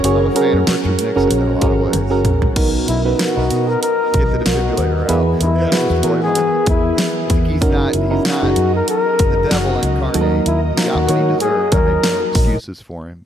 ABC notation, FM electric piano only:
X:1
M:4/4
L:1/16
Q:"Swing 16ths" 1/4=95
K:F#mix
V:1 name="FM electric piano"
[CFGc] z [CFGA]4 z [CFGA]2 z [CFGA]2 z [CFGA]2 z | [B,DFA]2 z [B,DFB] z [B,DFA]6 z4 z | [B,EGB]3 z [B,EGB] z [B,EGA]6 z4 | [CDFA]2 z [CDFA] z [CDFG]6 z4 z |
[A,DF=A^A]3 z [A,DFA] z [A,DFc]6 z4 |]
V:2 name="FM electric piano" clef=bass
z16 | B,,6 z8 z2 | E,6 z8 z2 | z16 |
F,6 z8 z2 |]